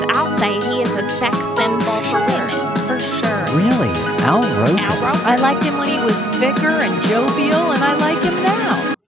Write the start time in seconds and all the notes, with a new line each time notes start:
Already playing: G#2 D#3 G#3 B3 D#4 G#4 B4 D#5 B5 D#6, riser
0.12 G#1 G#2 D#3 G#3 B3 D#4 G#4 B4 D#5 D#6, open hi-hat
0.25 G#3 B3 D#4 B4 F#5 D#6 F#6
0.37 G#1 G#3 B3 D#4 B4 D#5 D#6, snare
0.61 G#1 G#3 B3 D#4 B4 F#5 F#6, open hi-hat
0.73 G#3 B3 D#4 B4 D#5 D#6
0.85 G#1, snare
0.97 G#3 B3 D#4 B4 G#5 G#6
1.09 G#1, open hi-hat
1.21 G#3 B3 D#4 B4 D#5 D#6
1.31 G#1 G#2 E3 G#3 C#4 E4 G#4 C#5 E5 C#6 E6, snare
1.45 C#6
1.56 G#1 G#3 C#4 E4 C#5 E5 B5 E6, open hi-hat
1.68 G#3 C#4 E4 C#5 E5 B5 E6
1.80 G#1 G#3 C#4 E4 C#5 E5 E6, snare
2.03 G#1 G#2 E3 G#3 C#4 E4 G#4 C#5 E5 E6, open hi-hat
2.16 G#3 C#4 E4 C#5 F#5 F#6
2.28 G#1 G#3 C#4 E4 C#5 E5 E6, snare
2.52 G#1 G#3 C#4 E4 C#5 F#5 F#6, open hi-hat
2.64 G#3 C#4 E4 C#5 E5 E6
2.75 G#1, snare
2.87 G#3 C#4 E4 C#5 G#5 G#6
2.99 G#1, open hi-hat
3.11 G#3 C#4 E4 C#5 E5 E6
3.22 G#1 G#2 D#3 G#3 B3 D#4 G#4 B4 D#5 G#5 D#6, snare
3.47 G#1 G#3 B3 D#4 B4 D#5 D#6, open hi-hat
3.59 G#3 B3 D#4 B4 D#5 D#6
3.71 G#1 G#3 B3 D#4 B4 D#5 D#6, snare
3.93 G#1 G#2 D#3 G#3 B3 D#4 G#4 B4 D#5 D#6, open hi-hat
4.06 G#3 B3 D#4 B4 F#5 F#6
4.18 G#1 G#3 B3 D#4 B4 D#5 D#6, snare
4.42 G#1 G#3 B3 D#4 B4 F#5 F#6, open hi-hat
4.54 G#3 B3 D#4 B4 D#5 D#6
4.66 G#1, snare
4.78 G#3 B3 D#4 B4 G#5 G#6
4.90 G#1, open hi-hat
5.02 G#3 B3 D#4 B4 D#5 D#6
5.13 G#1 G#2 D#3 F#3 A#3 D#4 F#4 A#4 D#5 F#5 D#6, snare
5.37 G#1 F#3 A#3 D#4 A#4 D#5 D#6, open hi-hat
5.49 F#3 A#3 D#4 A#4 D#5 D#6
5.61 G#1 F#3 A#3 D#4 A#4 D#5 D#6, snare
5.84 G#1 G#2 D#3 F#3 A#3 D#4 F#4 A#4 D#5 D#6, open hi-hat
5.97 F#3 A#3 D#4 A#4 F#5 F#6
6.09 G#1 F#3 A#3 D#4 A#4 D#5 D#6, snare
6.33 G#1 F#3 A#3 D#4 A#4 F#5 F#6, open hi-hat
6.45 F#3 A#3 D#4 A#4 D#5 D#6
6.56 G#1, snare
6.68 F#3 A#3 D#4 A#4 G#5 G#6
6.80 G#1, open hi-hat
6.92 F#3 A#3 D#4 A#4 D#5 D#6
7.03 G#1 G#2 D#3 G#3 B3 D#4 G#4 B4 D#5 G#5 D#6, snare, shaker
7.16 shaker
7.28 G#1 G#3 B3 D#4 B4 D#5 C#6 D#6, snare, open hi-hat, shaker
7.40 G#3 B3 D#4 B4 D#5 C#6 D#6, shaker
7.52 G#1 G#3 B3 D#4 B4 D#5 D#6, snare, shaker
7.74 G#1 G#2 D#3 G#3 B3 D#4 G#4 B4 D#5 D#6, snare, open hi-hat, shaker
7.87 G#3 B3 D#4 B4 F#5 D#6 F#6, shaker
7.99 G#1 G#3 B3 D#4 B4 D#5 D#6, snare, shaker
8.23 G#1 G#3 B3 D#4 B4 F#5 F#6, snare, open hi-hat, shaker
8.35 G#3 B3 D#4 B4 D#5 D#6, shaker
8.47 G#1, snare, shaker
8.59 G#3 B3 D#4 B4 G#5 G#6
8.71 G#1 G#6, snare, open hi-hat, shaker
8.83 G#3 B3 D#4 B4 D#5 D#6, shaker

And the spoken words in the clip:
I'll say it. He is a sex symbol for sure. women. For sure. Really, Al Roker? Al Roker. I liked him when he was thicker and Oh. jovial, and I like him now.